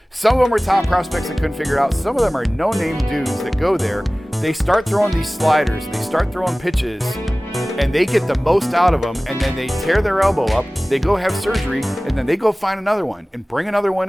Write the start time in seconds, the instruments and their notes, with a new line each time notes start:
0.30 analog synth bass E2, kick
0.45 cowbell
0.58 analog synth bass E1, open hi-hat
0.71 tine electric piano E3 G3 B3 D4 F#4, violin section E4
0.84 analog synth bass E2, tine electric piano D4 F#4, kick
1.11 analog synth bass E1, tine electric piano E3 G3 B3 D4 G4, violin section B3, open hi-hat
1.25 cowbell
1.38 analog synth bass E2, kick
1.64 analog synth bass E1, tine electric piano E3 G3 B3 D4 F#4, open hi-hat
1.92 analog synth bass E2, kick
2.19 analog synth bass E1, open hi-hat
2.45 analog synth bass G1, kick
2.72 analog synth bass G2, violin section A3, open hi-hat
2.85 analog synth bass G1, tine electric piano G3 A3 B3 D4 F#4, violin section B3
2.98 analog synth bass G1, tine electric piano G3 A3 B3 D4 F#4, kick
3.25 analog synth bass G2, tine electric piano G3 A3 B3 D4 G4, open hi-hat
3.40 cowbell
3.53 analog synth bass G1, kick
3.79 analog synth bass G2, tine electric piano G3 A3 B3 D4 F#4, open hi-hat
3.93 analog synth bass G1
4.06 analog synth bass G1, kick
4.33 analog synth bass A2, open hi-hat
4.47 cowbell
4.60 analog synth bass A1, kick
4.74 cowbell
4.86 analog synth bass A2, open hi-hat
5.00 tine electric piano G3 A3 B3 D4 E4, violin section E4
5.13 analog synth bass A1, tine electric piano G3 A3 B3 D4 E4, kick
5.39 analog synth bass A2, tine electric piano G3 A3 B3 D4 F#4, violin section B3, open hi-hat
5.54 cowbell
5.67 analog synth bass A1, violin section B3, kick
5.93 analog synth bass A2, tine electric piano G3 A3 B3 D4 E4, open hi-hat
6.20 analog synth bass A1, kick
6.47 analog synth bass B2, open hi-hat
6.74 analog synth bass B1, kick
7.00 analog synth bass B2, violin section A3, open hi-hat
7.14 analog synth bass B1, tine electric piano F#3 A3 B3 C#4 E4
7.27 analog synth bass B1, tine electric piano F#3 A3 B3 C#4 E4, kick
7.42 violin section A3
7.54 analog synth bass B2, tine electric piano F#3 A3 B3 C#4 F#4, open hi-hat
7.69 cowbell
7.82 analog synth bass B1, kick
8.08 analog synth bass B2, open hi-hat
8.21 tine electric piano F#3 A3 B3 C#4 E4
8.35 analog synth bass B1, kick
8.61 analog synth bass B2, open hi-hat
8.75 tine electric piano F#3 A3 B3 C#4 E4, cowbell
8.88 analog synth bass E2, kick
9.03 cowbell
9.15 analog synth bass E1, open hi-hat
9.29 tine electric piano E3 G3 B3 D4 F#4, violin section E4
9.41 analog synth bass E2, tine electric piano G3 B3 D4 F#4, kick, clap
9.68 analog synth bass E1, tine electric piano E3 G3 B3 D4 G4, violin section B3, open hi-hat
9.83 cowbell
9.95 analog synth bass E2, kick
10.21 analog synth bass E1, tine electric piano E3 G3 B3 D4 F#4, open hi-hat
10.49 analog synth bass E2, kick, clap
10.76 analog synth bass E1, open hi-hat
11.03 analog synth bass G1, kick
11.29 analog synth bass G2, violin section A3, open hi-hat
11.42 analog synth bass G1, tine electric piano G3 A3 B3 D4 F#4, violin section B3
11.55 analog synth bass G1, tine electric piano G3 A3 B3 D4, kick, clap
11.82 analog synth bass G2, tine electric piano G3 A3 B3 D4 G4, open hi-hat
11.97 cowbell
12.10 analog synth bass G1, kick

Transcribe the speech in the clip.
Some of them are top prospects that couldn't figure it out. Some of them are no-name dudes that go there. They start throwing these sliders and they start throwing pitches, and they get the most out of them. And then they tear their elbow up. They go have surgery, and then they go find another one and bring another one